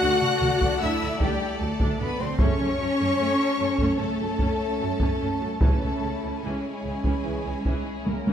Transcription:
0.00 0.10 D2 medium
0.00 2.39 A3 loud
0.00 0.20 A3 medium
0.00 0.21 D4 medium
0.00 0.77 F#4 medium
0.00 0.81 F#4 loud
0.00 2.39 A4 loud
0.00 2.39 D5 medium
0.00 0.82 F#5 loud
0.00 0.78 F#6 loud
0.22 taiko mid soft
0.42 0.50 D2 medium
0.42 0.50 F#3 medium
0.42 0.50 A3 medium
0.42 taiko mid medium
0.61 0.69 D2 medium
0.61 0.80 A3 medium
0.61 0.80 D4 medium
0.61 taiko medium
0.81 0.90 D2 medium
0.81 1.09 D3 medium
0.81 1.10 A3 medium
0.81 0.90 A3 soft
0.81 0.90 D4 medium
0.81 1.21 E4 medium
0.81 1.20 E4 medium
0.81 1.21 E5 medium
0.81 1.21 E6 medium
1.02 1.09 D2 soft
1.02 1.09 F#3 medium
1.02 1.10 A3 medium
1.20 1.28 D2 medium
1.20 1.60 G3 medium
1.20 1.61 G3 medium
1.20 1.40 A3 medium
1.20 1.40 D4 medium
1.20 1.60 G4 medium
1.20 1.60 G5 medium
1.20 taiko medium
1.60 1.68 D2 soft
1.60 1.69 F#3 medium
1.60 2.00 A3 medium
1.60 1.69 A3 medium
1.60 2.00 A3 medium
1.60 1.99 A4 medium
1.60 2.00 A5 medium
1.80 1.88 D2 medium
1.80 1.98 A3 medium
1.80 1.98 D4 medium
1.80 taiko medium
2.00 2.08 D2 medium
2.00 2.08 A3 medium
2.00 2.19 B3 medium
2.00 2.20 B3 medium
2.00 2.08 D4 medium
2.00 2.20 B4 medium
2.00 2.19 B5 medium
2.19 2.28 D2 soft
2.19 2.28 F#3 soft
2.19 2.28 A3 medium
2.19 2.38 C4 medium
2.19 2.39 C4 medium
2.19 2.40 C5 medium
2.19 2.40 C6 medium
2.39 2.47 F#2 medium
2.39 2.68 C#3 medium
2.39 2.58 A3 medium
2.39 2.68 A3 medium
2.39 3.98 C#4 medium
2.39 2.58 C#4 medium
2.39 3.99 C#4 medium
2.39 8.32 C#4 medium
2.39 5.57 A4 medium
2.39 5.62 C#5 medium
2.39 3.99 C#5 medium
2.39 3.99 C#6 medium
2.39 taiko medium
2.59 2.68 F#2 medium
2.59 2.67 A3 soft
2.59 2.67 C#4 soft
2.79 2.87 F#2 soft
2.79 2.87 F#3 soft
2.79 2.87 A3 soft
2.98 3.06 F#2 soft
2.98 3.08 A3 soft
2.98 3.08 C#4 soft
3.19 3.26 F#2 medium
3.19 3.37 A3 medium
3.19 3.37 C#4 medium
3.59 3.67 F#2 soft
3.59 3.67 F#3 soft
3.59 3.67 A3 soft
3.78 3.86 F#2 medium
3.78 3.98 A3 medium
3.78 3.98 C#4 medium
3.78 taiko medium
3.98 4.06 F#2 soft
3.98 4.28 C#3 soft
3.98 5.57 A3 medium
3.98 4.28 A3 medium
3.98 5.44 A3 medium
3.98 4.08 A3 soft
3.98 4.08 C#4 soft
3.98 5.60 A4 medium
3.98 5.58 A5 medium
4.19 4.27 F#2 soft
4.19 4.29 F#3 soft
4.19 4.29 A3 soft
4.39 4.47 F#2 medium
4.39 4.59 A3 medium
4.39 4.59 C#4 medium
4.39 taiko medium
4.80 4.88 F#2 soft
4.80 4.89 F#3 soft
4.80 4.89 A3 soft
4.99 5.07 F#2 medium
4.99 5.19 A3 medium
4.99 5.19 C#4 medium
4.99 taiko medium
5.21 5.29 F#2 soft
5.21 5.29 A3 soft
5.21 5.29 C#4 soft
5.41 5.49 F#2 soft
5.41 5.49 F#3 soft
5.41 5.49 A3 soft
5.61 5.69 C#2 medium
5.61 5.91 C#3 soft
5.61 5.91 E3 soft
5.61 5.80 E3 soft
5.61 6.41 A3 medium
5.61 5.80 C#4 medium
5.61 8.32 E4 medium
5.61 6.41 A4 medium
5.61 8.32 C#5 medium
5.61 6.41 A5 medium
5.61 taiko medium
5.82 5.90 C#2 soft
5.82 5.90 E3 soft
5.82 5.91 C#4 soft
6.02 6.10 C#2 soft
6.02 6.11 C#3 soft
6.02 6.11 G#3 soft
6.24 6.31 C#2 soft
6.24 6.32 E3 soft
6.24 6.32 C#4 soft
6.43 6.52 C#2 medium
6.43 6.63 E3 soft
6.43 8.32 G#3 soft
6.43 7.64 G#3 soft
6.43 6.63 C#4 soft
6.43 7.63 G#4 soft
6.43 8.32 G#5 medium
6.84 6.92 C#2 soft
6.84 6.93 C#3 soft
6.84 6.93 G#3 soft
7.04 7.12 C#2 soft
7.04 7.24 E3 soft
7.04 7.24 C#4 soft
7.04 taiko medium
7.22 7.33 C#2 soft
7.22 7.54 C#3 soft
7.22 7.53 E3 soft
7.22 7.33 E3 soft
7.22 7.33 C#4 soft
7.46 7.54 C#2 soft
7.46 7.54 C#3 soft
7.46 7.54 G#3 soft
7.65 7.74 C#2 soft
7.65 7.85 E3 soft
7.65 8.04 G#3 medium
7.65 7.85 C#4 soft
7.65 8.04 G#4 medium
7.65 taiko medium
8.06 8.15 C#2 soft
8.06 8.14 C#3 soft
8.06 8.14 G#3 soft
8.06 8.32 A#3 medium
8.06 8.32 A#4 medium
8.06 taiko high medium
8.26 8.32 C#2 soft
8.26 8.32 E3 medium
8.26 8.32 C#4 soft
8.26 taiko high medium

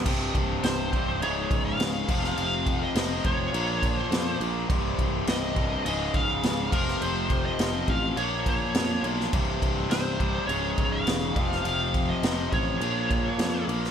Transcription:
0.03 0.29 C1 medium
0.03 0.90 C2 medium
0.03 0.91 G2 medium
0.03 0.91 C3 loud
0.03 kick loud
0.03 crash loud
0.03 crash medium
0.35 0.58 C1 medium
0.35 kick medium
0.35 crash medium
0.64 1.22 C1 medium
0.64 1.18 C5 medium
0.64 snare loud
0.64 crash medium
0.92 1.20 C2 medium
0.92 1.20 G2 medium
0.92 1.20 C3 medium
0.92 kick medium
0.92 crash medium
1.20 1.45 C#1 medium
1.20 2.06 C#2 medium
1.20 2.07 G#2 loud
1.20 2.08 C#3 loud
1.20 1.67 C#5 loud
1.20 crash medium
1.51 1.74 C#1 medium
1.51 kick medium
1.51 crash medium
1.65 2.36 F5 loud
1.78 2.02 C#1 medium
1.78 snare loud
1.78 crash medium
2.08 2.32 F1 medium
2.08 2.93 F2 medium
2.08 2.94 C3 medium
2.08 2.95 F3 loud
2.08 kick loud
2.08 crash loud
2.24 snare soft
2.37 2.84 F1 loud
2.37 2.78 F5 medium
2.37 crash medium
2.66 kick medium
2.66 crash medium
2.83 3.23 D#5 medium
2.94 3.19 F1 medium
2.94 3.51 F2 medium
2.94 3.52 C3 medium
2.94 3.52 F3 medium
2.94 snare loud
2.94 crash medium
3.24 3.48 F1 medium
3.24 4.00 C#5 medium
3.24 kick medium
3.24 crash medium
3.52 4.00 A#1 medium
3.52 4.38 A#2 loud
3.52 4.39 F3 loud
3.52 4.39 A#3 loud
3.52 crash medium
3.83 kick medium
3.83 crash medium
4.00 4.37 C5 medium
4.11 4.35 F2 medium
4.11 snare loud
4.11 crash medium
4.40 4.64 A#1 medium
4.40 4.68 A#2 medium
4.40 4.68 F3 medium
4.40 4.67 A#3 medium
4.40 crash medium
4.69 4.93 C1 medium
4.69 5.54 C2 medium
4.69 5.55 G2 loud
4.69 5.55 C3 loud
4.69 kick loud
4.69 crash medium
4.99 5.22 C1 medium
4.99 kick medium
4.99 crash medium
5.27 5.75 C1 medium
5.27 5.82 D#5 loud
5.27 snare loud
5.27 crash medium
5.56 5.84 C2 medium
5.56 5.84 G2 medium
5.56 5.84 C3 medium
5.56 kick medium
5.56 crash medium
5.84 6.09 C#1 medium
5.84 6.70 C#2 medium
5.84 6.71 G#2 loud
5.84 6.72 C#3 loud
5.84 6.15 D#5 loud
5.84 crash medium
6.14 6.38 C#1 medium
6.14 6.74 F5 loud
6.14 kick medium
6.14 crash medium
6.43 6.67 C#1 medium
6.43 snare loud
6.43 crash medium
6.71 6.96 F1 medium
6.71 7.57 F2 medium
6.71 7.58 C3 loud
6.71 7.58 F3 medium
6.71 7.03 A#4 medium
6.71 kick loud
6.71 crash loud
6.88 snare soft
7.01 7.49 F1 loud
7.01 7.46 C5 medium
7.01 crash medium
7.30 kick medium
7.30 crash medium
7.46 7.90 D#5 medium
7.58 7.83 F1 medium
7.58 8.15 F2 medium
7.58 8.16 C3 medium
7.58 8.17 F3 medium
7.58 snare loud
7.58 crash medium
7.88 8.12 A1 medium
7.88 8.16 F5 medium
7.88 kick medium
7.88 crash medium
8.17 8.64 A#1 medium
8.17 9.02 A#2 medium
8.17 9.03 F3 medium
8.17 9.03 A#3 loud
8.17 8.44 C#5 medium
8.17 crash medium
8.46 9.01 C#5 medium
8.46 kick medium
8.46 crash medium
8.75 8.98 F2 medium
8.75 snare loud
8.75 crash medium
9.03 9.27 B1 medium
9.03 9.32 F3 medium
9.03 9.32 A#3 medium
9.03 crash medium
9.07 9.32 A#2 medium
9.20 snare soft
9.32 9.57 C1 medium
9.32 10.18 C2 medium
9.32 10.19 G2 medium
9.32 10.18 C3 loud
9.32 kick loud
9.32 crash medium
9.62 9.86 C1 medium
9.62 kick medium
9.62 crash medium
9.90 10.38 C1 medium
9.90 10.47 C5 medium
9.90 snare loud
9.90 crash medium
10.19 10.48 C2 medium
10.19 10.48 G2 medium
10.19 10.47 C3 medium
10.19 kick medium
10.19 crash medium
10.47 10.73 C#1 medium
10.47 11.34 C#2 medium
10.47 11.35 G#2 loud
10.47 10.93 C#5 medium
10.47 crash medium
10.51 11.35 C#3 loud
10.78 11.02 C#1 medium
10.78 kick medium
10.78 crash medium
10.92 11.64 F5 loud
11.07 11.31 E1 medium
11.07 snare loud
11.07 crash medium
11.35 11.60 F1 medium
11.35 12.21 F2 medium
11.35 12.22 C3 medium
11.35 12.23 F3 loud
11.35 kick loud
11.35 crash medium
11.52 snare soft
11.65 12.12 F1 loud
11.65 12.10 F5 loud
11.65 crash medium
11.94 kick medium
11.94 crash medium
12.09 12.53 D#5 medium
12.23 12.47 F1 medium
12.23 12.79 F2 medium
12.23 12.80 C3 medium
12.23 12.81 F3 medium
12.23 snare loud
12.23 crash medium
12.52 12.76 A1 medium
12.52 13.65 C#5 medium
12.52 kick medium
12.52 crash medium
12.81 13.28 A#1 loud
12.81 13.67 A#2 medium
12.81 13.67 F3 loud
12.81 13.67 A#3 loud
12.81 crash medium
13.10 kick medium
13.10 crash medium
13.38 13.62 F2 medium
13.38 snare loud
13.38 crash medium
13.68 13.91 A#1 medium
13.68 13.91 A#2 medium
13.68 13.91 F3 medium
13.68 13.91 A#3 medium
13.68 crash medium
13.84 snare soft

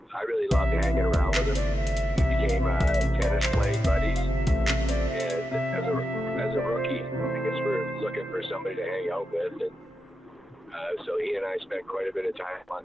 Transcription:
0.51 1.11 A1 loud
0.51 0.92 C3 loud
0.51 0.80 E5 loud
0.51 kick loud
0.51 closed hi-hat medium
0.73 1.77 E3 medium
0.82 0.91 F5 medium
0.82 closed hi-hat medium
0.93 1.33 C3 medium
0.93 1.52 E5 medium
1.14 2.14 G1 loud
1.14 2.18 A3 medium
1.14 kick medium
1.14 closed hi-hat medium
1.34 2.16 C3 medium
1.34 clap loud
1.34 closed hi-hat medium
1.55 2.59 C4 medium
1.55 1.73 D5 medium
1.55 closed hi-hat medium
1.77 2.16 E5 medium
1.87 closed hi-hat medium
1.97 closed hi-hat medium
2.17 2.78 A1 loud
2.17 2.58 C3 loud
2.17 2.47 E5 loud
2.17 kick loud
2.17 closed hi-hat medium
2.39 3.43 E3 medium
2.49 2.58 F5 medium
2.49 closed hi-hat medium
2.60 3.00 C3 medium
2.60 3.19 E5 loud
2.80 3.50 A1 loud
2.80 3.85 A3 medium
2.80 kick medium
2.80 closed hi-hat soft
2.87 closed hi-hat medium
2.94 closed hi-hat medium
3.01 3.83 C3 medium
3.01 closed hi-hat medium
3.22 3.85 C4 medium
3.22 3.39 D5 medium
3.22 cross-stick loud
3.22 closed hi-hat medium
3.42 3.60 C5 medium
3.42 clap loud
3.42 closed hi-hat medium
3.53 3.83 A2 loud
3.53 kick loud
3.53 cross-stick medium
3.63 closed hi-hat medium
3.74 closed hi-hat medium
3.84 4.28 F1 loud
3.84 4.25 C3 loud
3.84 4.14 E5 loud
3.84 kick loud
3.84 closed hi-hat medium
4.06 5.10 F3 medium
4.16 4.25 F5 medium
4.16 closed hi-hat medium
4.26 4.46 G1 loud
4.26 4.66 C3 medium
4.26 4.85 E5 medium
4.47 5.07 A1 loud
4.47 5.52 A3 medium
4.47 kick medium
4.47 closed hi-hat medium
4.68 5.50 C3 medium
4.68 clap loud
4.68 closed hi-hat medium
4.88 5.93 C4 medium
4.88 5.06 D5 medium
4.88 closed hi-hat medium
5.09 5.49 E5 medium
5.20 closed hi-hat medium
5.30 closed hi-hat medium
5.51 5.91 C3 loud
5.51 5.80 E5 loud
5.72 6.76 F3 medium
5.83 5.91 F5 medium
5.93 6.33 C3 medium
5.93 6.52 E5 loud
6.14 7.18 A3 medium
6.35 7.10 C3 medium
6.56 7.18 C4 medium
6.56 6.73 D5 medium
6.76 6.93 C5 medium
7.12 11.25 C3 medium
7.16 11.29 E3 medium
7.16 11.33 A3 medium
7.16 8.39 C5 loud
7.24 11.37 C4 loud

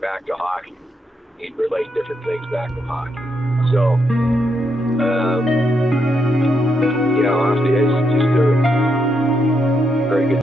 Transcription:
1.33 10.41 B2 medium
1.79 2.24 B4 medium
1.96 10.41 C#4 medium
2.24 3.16 A#4 medium
2.45 10.41 C#5 medium
3.17 5.06 G#4 medium
3.28 10.41 D#4 medium
3.63 9.43 F#4 medium
4.10 6.10 A#3 medium
5.00 5.91 F#4 medium
5.47 7.01 D#5 soft
5.92 8.04 C#4 medium
5.92 6.82 G#4 medium
6.82 8.23 F#4 medium
6.82 7.69 B4 medium
7.28 9.40 G#4 soft
8.20 8.66 G#4 medium
8.64 10.41 A#4 medium
8.64 10.41 F5 medium
9.16 10.41 G#4 medium

